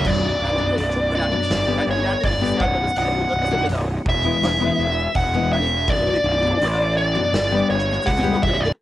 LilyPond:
<<
  \new Staff \with { instrumentName = "Lead electric guitar" } { \time 4/4 \key b \minor \tempo 4 = 82 d''4. d''4 cis''8 d''8 fis''8 | fis''4 r8 e''4. fis''8 e''8 | d''4. d''4 cis''8 fis''8 e''16 d''16 | }
  \new Staff \with { instrumentName = "Steel-string acoustic guitar" } { \clef bass \time 4/4 \key b \minor <fis, b, fis d'>16 r8 <fis, b, fis d'>16 r8. <fis, b, fis d'>16 r16 <g b d' g'>16 r8. <g b d' g'>16 r8 | <fis, b, fis d'>16 r8 <fis, b, fis d'>16 r8. <e gis b e'>16 r16 <e gis b e'>16 r8. <e gis b e'>16 r8 | <fis, b, fis d'>16 r8 <fis, b, fis d'>16 r8. <fis, b, fis d'>16 r16 <g b d' g'>16 r8. <g b d' g'>16 r8 | }
  \new Staff \with { instrumentName = "Picked electric bass" } { \clef bass \time 4/4 \key b \minor b,,,8 b,,,8 b,,,4 g,,8 g,,8 g,,8 b,,,8 | b,,,8 b,,,8 b,,,8 e,,8 e,,8 e,,8 e,,4 | b,,,8 b,,,8 a,,4 g,,8 g,,8 cis,8 b,,,8 | }
  \new DrumStaff \with { instrumentName = "Drums" } \drummode { \time 4/4 <cymc bd>4 hho4 <hho sn>4 <hho bd>8 bd8 | hho4 hho8 bd8 <hho sn>4 <hho bd>4 | <hho bd>4 hho4 <hho sn>4 <hho bd>8 bd8 | }
>>